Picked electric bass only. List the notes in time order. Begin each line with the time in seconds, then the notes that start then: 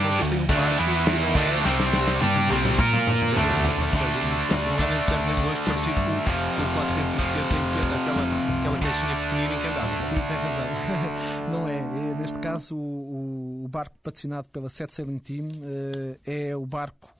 Already playing: G2
0.21 D2
0.50 D2
0.80 E2
1.35 D2
1.66 C2
2.23 G2
2.51 C2
2.79 A#2
3.37 D2
3.93 D2
4.23 D2
4.52 D2
4.79 D2
5.08 D2
5.67 D2
5.97 G2
6.27 F1
6.58 F1
6.89 F1
7.20 F1
7.51 F1
8.16 F1
8.49 C2
8.82 D2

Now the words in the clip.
Vocês têm um barco que não é espero eh, não estar a dizer nenhum disparate, não é nem de perto nem de longe parecido com, com o 470, em que, aquela, aquela caixinha pequenina em que andavam. Sim, tem razão. não é. é neste caso, o, o, barco patrocinado pela Set Sailing Team uh, é o barco,